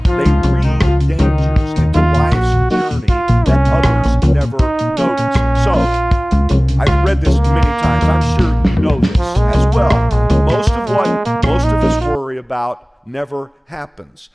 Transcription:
<<
  \new Staff \with { instrumentName = "Trombone" } { \time 4/4 \key bes \minor \tempo 4 = 79 r2 r8 f'8 ges'8 ges'8 | f'8 des'4 r8 ees'8 des'4 f'8~ | f'8 r8 f'8 bes2 r8 | f16 aes8 bes16 bes16 aes8 aes16 bes16 aes8 bes16 des'16 ees'8 f'16 | }
  \new Staff \with { instrumentName = "Horn section" } { \time 4/4 \key bes \minor <f f'>8. <ees ees'>16 <f f'>16 r16 <ees ees'>4 r4. | r1 | r1 | r1 | }
  \new Staff \with { instrumentName = "Tonewheel organ" } { \clef bass \time 4/4 \key bes \minor << { r8 <f aes des'>8 r8 <f aes des'>8 r8 <ges bes ees'>8 r8 <ges bes ees'>8 | r8 <f bes des'>8 r8 <f bes des'>8 r8 <f bes des'>8 r8 <f bes des'>8 | r8 <f aes des'>8 r8 <f aes des'>8 r8 <ges bes ees'>8 r8 <ges bes ees'>8 | r8 <f bes des'>8 r8 <f bes des'>8 r8 <f bes des'>8 r8 <f bes des'>8 | } \\ { r16 des16 r16 des16 r16 des16 r16 des16 r16 <ees, bes,>16 r16 <ees, bes,>16 r16 <ees, bes,>16 r16 <ees, bes,>16 | r16 bes,16 r16 bes,16 r16 bes,16 r16 bes,16 r16 bes,16 r16 bes,16 r16 bes,16 r8 | r16 des16 r16 des16 r16 des16 r16 des16 r16 <ees, bes,>16 r16 <ees, bes,>16 r16 <ees, bes,>16 r16 <ees, bes,>16 | r16 bes,16 r16 bes,16 r16 bes,16 r16 bes,16 r16 bes,16 r16 bes,16 r16 bes,16 r8 | } >> }
  \new Staff \with { instrumentName = "Fingered electric bass" } { \clef bass \time 4/4 \key bes \minor r16 des,16 c,8 des,8 des,8 r16 ees,16 ees,8 bes,,8 r8 | r16 bes,,16 c,8 bes,,16 bes,,16 des,16 r4 r16 bes,,4 | r16 des,16 c,8 des,8 des,8 r16 ees,16 ees,8 bes,,8 r8 | r16 bes,,16 c,8 bes,,16 bes,,16 des,16 r4 r16 bes,,4 | }
  \new DrumStaff \with { instrumentName = "Drums" } \drummode { \time 4/4 <hh bd>16 hh16 hh16 hh16 <hh bd ss>16 hh16 hh16 hh16 <hh bd>16 hh16 hh16 hh16 <hh bd ss>16 hh16 hho16 hh16 | <hh bd>16 hh16 hh16 hh16 <hh bd ss>16 hh16 hh16 hh16 <hh bd>16 hh16 hh16 hh16 <hh bd ss>16 hh16 hho16 hh16 | <hh bd>16 hh16 hh16 hh16 <hh bd ss>16 hh16 hh16 hh16 <hh bd>16 hh16 hh16 hh16 \tuplet 3/2 { <bd sn>16 r16 sn16 toml16 tomfh16 sn16 } | <hh bd>16 hh16 hh16 hh16 <hh bd ss>16 hh16 hh16 <hh ss>16 <hh bd>16 hh16 hh16 hh16 <hh bd ss>16 hh16 hho16 hh16 | }
>>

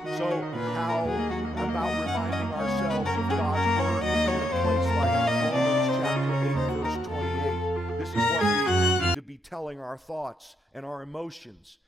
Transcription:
<<
  \new Staff \with { instrumentName = "Violin" } { \time 2/4 \key ees \minor \tempo 4 = 119 ges''16 ees''16 ges''16 ees''16 aes''16 bes''16 aes''16 bes''16 | ges''16 ees''16 ges''16 ees''16 ges''16 ees''16 ges''16 ees''16 | ges''16 bes''16 ges''16 bes''16 f''16 aes''16 f''16 aes''16 | ges''16 bes''16 ges''16 bes''16 ges''16 bes''16 ges''16 bes''16 |
\key bes \minor ges''16 ees''16 ges''16 ees''16 f''16 a''16 f''16 a''16 | f''16 des''16 f''16 des''16 a''16 c'''16 a''16 c'''16 | bes''16 des'''16 bes''16 des'''16 bes''16 ges''16 bes''16 ges''16 | f''16 a''16 f''16 a''16 f''16 a''16 f''16 a''16 |
bes'''8 aes'''8 \tuplet 3/2 { ges'''4 f'''8 } | }
  \new Staff \with { instrumentName = "Violin" } { \time 2/4 \key ees \minor ees''8 des''8 \tuplet 3/2 { ces''4 bes'8 } | aes'8 ges'8 bes'8 ees''8 | ges''8 ees''8 \tuplet 3/2 { des''4 ces''8 } | bes'8 aes'8 bes'8 des''8 |
\key bes \minor ees''8 des''8 \tuplet 3/2 { c''4 bes'8 } | f''8 ees''8 \tuplet 3/2 { d''4 c''8 } | ees''8 des''8 c''8 bes'8 | a'4 r4 |
bes''8 aes''8 \tuplet 3/2 { ges''4 f''8 } | }
  \new Staff \with { instrumentName = "Viola" } { \time 2/4 \key ees \minor ges'16 ees'16 ges'16 ees'16 f'16 d'16 f'16 d'16 | ges16 bes16 ges16 bes16 ges16 bes16 ges16 bes16 | des'16 bes16 des'16 bes16 des'16 ces'16 des'16 ces'16 | des'16 bes16 des'16 bes16 des'16 bes16 des'16 bes16 |
\key bes \minor ges16 bes16 ges16 bes16 c'16 a16 c'16 a16 | bes16 des'16 bes16 des'16 c'16 ees'16 c'16 ees'16 | des'16 f'16 des'16 f'16 ees'16 ges'16 ees'16 ges'16 | a'16 f'16 a'16 f'16 a'16 f'16 a'16 f'16 |
bes'8 aes'8 \tuplet 3/2 { ges'4 f'8 } | }
  \new Staff \with { instrumentName = "Cello" } { \clef bass \time 2/4 \key ees \minor ees4 bes,4 | ees,2 | ges,4 des,4 | ges,2 |
\key bes \minor ees,4 f,4 | bes,4 c4 | des4 ees,4 | f,4. r8 |
bes,8 aes,8 \tuplet 3/2 { ges,4 f,8 } | }
>>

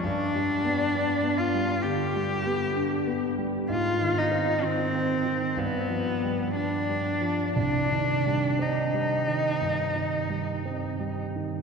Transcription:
<<
  \new Staff \with { instrumentName = "Cello" } { \time 4/4 \key c \minor \tempo 4 = 63 d'4. f'8 g'4. r8 | f'8 ees'8 c'4 b4 d'4 | d'4 ees'2~ ees'8 r8 | }
  \new Staff \with { instrumentName = "Grand piano" } { \clef bass \time 4/4 \key c \minor \tuplet 3/2 { g,8 g8 b8 d'8 b8 g8 d8 g8 b8 d'8 b8 g8 } | \tuplet 3/2 { aes,8 ees8 c'8 ees8 c'8 ees8 g,8 f8 g8 d'8 g8 f8 } | \tuplet 3/2 { c,8 ees8 g8 c'8 g8 ees8 g,8 ees8 g8 c'8 g8 ees8 } | }
>>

